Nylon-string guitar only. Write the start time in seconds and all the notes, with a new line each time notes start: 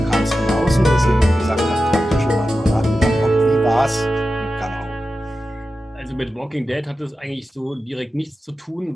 Already playing: E3 A3 C#4 E4
0.12 E3 A3 C#4 E4
0.49 E3 A3 C#4 E4
0.85 muted nylon-string guitar stroke
1.02 D3 A3 B3 F#4
1.21 D3 A3 B3 F#4
1.39 D3 A3 B3 F#4
1.58 B2 D3 G#3 B3 E4
1.94 D3 G#3 B3 E4
2.30 muted nylon-string guitar stroke
2.47 A3 C#4 E4
2.65 E3 A3 C#4 E4
2.83 A3 C#4 E4
3.01 A2 E3 A3 C#4 E4